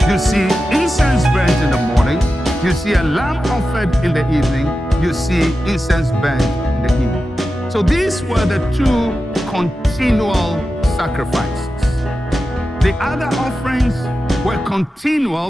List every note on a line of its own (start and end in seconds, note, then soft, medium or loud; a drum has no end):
0.00 0.22 D2 medium
0.00 0.25 F#3 medium
0.00 0.25 A3 medium
0.00 0.26 A3 medium
0.00 0.24 D4 medium
0.00 0.25 D4 medium
0.00 0.23 F#4 medium
0.00 0.98 A4 medium
0.00 0.98 D5 medium
0.00 1.95 F#5 medium
0.00 0.52 F#5 loud
0.00 0.96 D6 medium
0.00 kick loud
0.00 closed hi-hat loud
0.00 tambourine soft
0.24 0.95 D2 medium
0.24 0.49 A3 soft
0.24 0.50 D4 soft
0.24 0.50 F#4 medium
0.24 kick medium
0.24 closed hi-hat medium
0.24 tambourine medium
0.49 0.98 D3 medium
0.49 0.98 F#3 medium
0.49 0.99 A3 medium
0.49 0.99 D4 medium
0.49 0.99 F#4 medium
0.49 0.73 A5 loud
0.49 snare loud
0.49 closed hi-hat medium
0.49 tambourine medium
0.75 0.98 A5 medium
0.75 closed hi-hat medium
0.75 tambourine medium
0.98 1.69 B1 loud
0.98 1.23 B2 medium
0.98 1.24 F#3 medium
0.98 1.24 B3 medium
0.98 1.22 D#4 medium
0.98 1.20 F#4 medium
0.98 2.94 B4 medium
0.98 1.97 D#5 medium
0.98 1.22 F#5 medium
0.98 1.97 D#6 medium
0.98 kick loud
0.98 closed hi-hat medium
0.98 tambourine medium
1.22 1.47 B3 soft
1.22 1.47 D#4 soft
1.22 1.47 F#4 soft
1.22 1.70 G#5 loud
1.22 closed hi-hat medium
1.46 1.72 B2 medium
1.46 1.72 F#3 medium
1.46 1.72 B3 medium
1.46 1.71 D#4 medium
1.46 1.69 F#4 medium
1.46 snare loud
1.46 closed hi-hat medium
1.46 tambourine medium
1.70 1.95 D#2 medium
1.70 1.95 B3 soft
1.70 1.97 D#4 soft
1.70 1.96 F#4 medium
1.70 1.99 F#5 medium
1.70 closed hi-hat medium
1.70 tambourine medium
1.95 2.43 E2 medium
1.95 2.20 E2 loud
1.95 2.44 B2 medium
1.95 2.21 E3 medium
1.95 2.21 B3 medium
1.95 2.20 E4 medium
1.95 2.18 G#4 medium
1.95 2.95 E5 medium
1.95 2.67 E5 medium
1.95 2.95 G#5 medium
1.95 2.95 E6 medium
1.95 kick loud
1.95 closed hi-hat medium
2.20 2.44 C#2 medium
2.20 2.44 E3 medium
2.20 2.44 B3 soft
2.20 2.44 E4 soft
2.20 2.45 G#4 medium
2.20 kick medium
2.20 closed hi-hat medium
2.20 tambourine medium
2.44 2.68 D2 medium
2.44 2.93 E2 medium
2.44 2.93 B2 medium
2.44 2.92 E3 medium
2.44 2.93 B3 medium
2.44 2.93 E4 medium
2.44 2.94 G#4 medium
2.44 snare loud
2.44 closed hi-hat loud
2.44 tambourine loud
2.59 snare soft
2.70 2.93 E2 medium
2.70 closed hi-hat medium
2.70 tambourine medium
2.93 4.18 E2 medium
2.93 3.18 E2 medium
2.93 3.19 E3 medium
2.93 3.19 B3 medium
2.93 3.19 E4 medium
2.93 3.17 G#4 medium
2.93 kick loud
2.93 closed hi-hat medium
3.18 3.90 B1 medium
3.18 4.42 B2 medium
3.18 3.43 B3 soft
3.18 3.44 E4 soft
3.18 3.44 G#4 soft
3.42 4.17 E3 medium
3.42 4.20 B3 medium
3.42 4.17 E4 medium
3.42 4.16 G#4 medium
3.42 snare loud
3.42 closed hi-hat medium
3.68 4.92 E3 medium
3.92 4.63 B1 medium
3.92 4.41 E4 medium
3.92 kick loud
3.92 closed hi-hat medium
4.17 4.40 B3 soft
4.17 4.42 E4 medium
4.17 4.42 G#4 soft
4.40 4.66 E3 medium
4.40 4.67 B3 medium
4.40 4.65 E4 medium
4.40 4.64 G#4 medium
4.40 kick medium
4.40 snare medium
4.40 closed hi-hat medium
4.65 4.90 E2 medium
4.65 4.90 B3 soft
4.65 4.90 E4 soft
4.65 4.91 G#4 medium
4.90 6.15 E2 medium
4.90 5.14 E2 medium
4.90 5.16 E3 medium
4.90 5.16 B3 medium
4.90 5.15 E4 medium
4.90 5.13 G#4 medium
4.90 kick loud
4.90 closed hi-hat medium
5.15 5.86 B1 medium
5.15 6.39 B2 medium
5.15 5.38 B3 soft
5.15 5.39 E4 soft
5.15 5.40 G#4 medium
5.38 6.14 E3 medium
5.38 6.14 B3 medium
5.38 6.14 E4 medium
5.38 6.12 G#4 medium
5.38 snare loud
5.38 closed hi-hat medium
5.65 6.89 E3 medium
5.90 6.60 B1 medium
5.90 6.38 E4 medium
5.90 kick loud
5.90 closed hi-hat medium
6.13 6.37 B3 soft
6.13 6.39 E4 medium
6.13 6.39 G#4 medium
6.38 6.63 E3 medium
6.38 6.64 B3 medium
6.38 6.63 E4 medium
6.38 6.62 G#4 medium
6.38 kick medium
6.38 snare loud
6.38 closed hi-hat medium
6.63 6.89 C#2 medium
6.63 6.88 B3 soft
6.63 6.89 E4 soft
6.63 6.88 G#4 medium
6.88 7.12 B1 loud
6.88 7.13 B2 medium
6.88 7.14 F#3 medium
6.88 7.14 B3 medium
6.88 7.13 D#4 medium
6.88 7.12 F#4 loud
6.88 kick loud
6.88 closed hi-hat medium
7.13 7.84 F#2 medium
7.13 7.61 F#3 medium
7.13 7.37 B3 soft
7.13 7.38 D#4 soft
7.13 7.38 F#4 medium
7.37 8.12 F#3 medium
7.37 8.13 B3 medium
7.37 8.11 D#4 medium
7.37 8.10 F#4 medium
7.37 snare medium
7.37 closed hi-hat medium
7.62 8.84 F#3 medium
7.86 8.58 F#2 medium
7.86 8.34 D#4 medium
7.86 kick loud
7.86 closed hi-hat medium
8.01 snare soft
8.11 8.35 B3 soft
8.11 8.36 D#4 medium
8.11 8.36 F#4 medium
8.35 8.61 F#3 medium
8.35 8.61 B3 medium
8.35 8.61 D#4 medium
8.35 8.59 F#4 medium
8.35 kick medium
8.35 snare loud
8.35 closed hi-hat medium
8.60 8.86 B1 medium
8.60 8.85 B3 soft
8.60 8.86 D#4 soft
8.60 8.86 F#4 medium
8.84 9.09 D2 medium
8.84 9.10 D3 medium
8.84 9.10 F#3 medium
8.84 9.10 A3 medium
8.84 9.09 D4 loud
8.84 9.07 F#4 medium
8.84 kick medium
8.84 closed hi-hat medium
9.08 9.81 A1 medium
9.08 9.34 A3 soft
9.08 9.34 D4 medium
9.08 9.34 F#4 medium
9.33 10.09 F#3 medium
9.33 10.09 A3 medium
9.33 10.09 D4 medium
9.33 10.07 F#4 medium
9.33 snare loud
9.33 closed hi-hat medium
9.59 10.83 D3 medium
9.84 10.08 A1 medium
9.84 10.32 D4 medium
9.84 kick loud
9.84 closed hi-hat medium
10.08 10.32 G#2 medium
10.08 10.33 A3 soft
10.08 10.34 D4 medium
10.08 10.34 F#4 soft
10.08 kick medium
10.32 10.57 F#2 medium
10.32 10.58 F#3 medium
10.32 10.59 A3 medium
10.32 10.59 D4 medium
10.32 10.58 F#4 medium
10.32 kick medium
10.32 snare loud
10.32 closed hi-hat medium
10.58 10.83 E2 medium
10.58 10.83 A3 medium
10.58 10.84 D4 soft
10.58 10.84 F#4 medium
10.62 10.83 A3 soft
10.83 12.07 E2 medium
10.83 11.06 E2 medium
10.83 11.08 E3 medium
10.83 11.09 B3 medium
10.83 11.08 E4 medium
10.83 11.06 G#4 medium
10.83 kick loud
10.83 closed hi-hat medium
11.07 11.78 B1 medium
11.07 12.32 B2 medium
11.07 11.32 B3 soft
11.07 11.34 E4 soft
11.07 11.33 G#4 soft
11.32 12.07 E3 medium
11.32 12.05 G#3 medium
11.32 12.09 B3 medium
11.32 12.06 E4 medium
11.32 12.04 G#4 medium
11.32 snare loud
11.32 closed hi-hat medium
11.57 12.81 E3 medium
11.82 12.53 B1 medium
11.82 12.31 B3 medium
11.82 kick medium
11.82 closed hi-hat medium
11.97 snare soft
12.05 12.55 G#3 medium
12.05 12.30 B3 soft
12.05 12.31 E4 medium
12.05 12.31 G#4 medium
12.30 12.56 E3 medium
12.30 12.57 B3 medium
12.30 12.56 E4 medium
12.30 12.55 G#4 medium
12.30 kick medium
12.30 snare loud
12.30 closed hi-hat medium
12.56 12.79 E2 medium
12.56 13.29 G#3 medium
12.56 12.80 B3 medium
12.56 12.81 E4 soft
12.56 12.81 G#4 medium
12.80 14.05 E2 medium
12.80 13.05 E2 loud
12.80 13.06 E3 medium
12.80 13.06 B3 medium
12.80 13.06 E4 medium
12.80 13.04 G#4 medium
12.80 kick loud
12.80 closed hi-hat medium
13.05 13.76 B1 medium
13.05 14.30 B2 medium
13.05 13.30 B3 soft
13.05 13.31 E4 medium
13.05 13.31 G#4 soft
13.30 14.05 E3 medium
13.30 14.04 G#3 medium
13.30 14.06 B3 medium
13.30 14.04 E4 medium
13.30 14.03 G#4 medium
13.30 snare loud
13.30 closed hi-hat medium
13.56 14.68 E3 medium
13.80 14.51 B1 medium
13.80 14.29 B3 medium
13.80 kick loud
13.80 closed hi-hat medium
14.04 14.53 G#3 medium
14.04 14.28 B3 soft
14.04 14.30 E4 soft
14.04 14.30 G#4 medium
14.28 14.54 E3 medium
14.28 14.55 B3 medium
14.28 14.54 E4 medium
14.28 14.52 G#4 medium
14.28 kick medium
14.28 snare loud
14.28 closed hi-hat medium
14.53 14.68 E2 medium
14.53 14.68 G#3 medium
14.53 14.68 B3 soft
14.53 14.68 E4 medium
14.53 14.68 G#4 medium